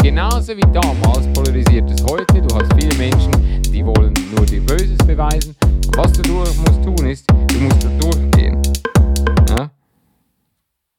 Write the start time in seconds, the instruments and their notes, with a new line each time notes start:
0.00 808-style bass C#2
0.21 808-style bass B1
0.31 808-style bass C#2, closed hi-hat
0.62 808-style bass C#2, kick
0.83 finger snap, snare, closed hi-hat
0.93 808-style bass G#2
1.04 808-style bass C#2, kick, closed hi-hat
1.14 closed hi-hat
1.35 closed hi-hat
1.45 closed hi-hat
1.66 808-style bass C#2, kick, closed hi-hat
1.98 closed hi-hat
2.08 closed hi-hat
2.18 cross-stick
2.29 808-style bass C#2, kick, closed hi-hat
2.50 closed hi-hat
2.60 cross-stick
2.71 808-style bass C#2, kick
2.81 closed hi-hat
2.91 finger snap, snare
3.02 808-style bass G#2
3.12 808-style bass F2, kick, closed hi-hat
3.33 808-style bass F#1, kick, closed hi-hat
3.64 closed hi-hat
3.75 808-style bass F#2
3.85 808-style bass F#1
3.95 808-style bass F#1, kick
4.16 finger snap, snare, closed hi-hat
4.37 808-style bass F#1, kick, closed hi-hat
4.48 closed hi-hat
4.68 closed hi-hat
4.79 closed hi-hat
5.00 808-style bass F#1, kick, closed hi-hat
5.31 closed hi-hat
5.41 closed hi-hat
5.62 808-style bass F#1, kick, closed hi-hat
5.83 closed hi-hat
5.93 cross-stick, closed hi-hat
6.04 808-style bass F#1, kick
6.14 closed hi-hat
6.24 finger snap, snare
6.45 open hi-hat
6.66 808-style bass C#2, kick, closed hi-hat
6.87 808-style bass B1
6.98 808-style bass C#2, closed hi-hat
7.29 808-style bass C#2, kick
7.49 finger snap, snare, closed hi-hat
7.60 808-style bass G#2
7.71 808-style bass C#2, kick, closed hi-hat
7.81 closed hi-hat
8.02 closed hi-hat
8.12 closed hi-hat
8.33 808-style bass C#2, kick, closed hi-hat
8.64 closed hi-hat
8.75 closed hi-hat
8.85 cross-stick
8.95 808-style bass C#2, kick, closed hi-hat
9.16 closed hi-hat
9.27 cross-stick
9.37 808-style bass C#2, kick
9.48 closed hi-hat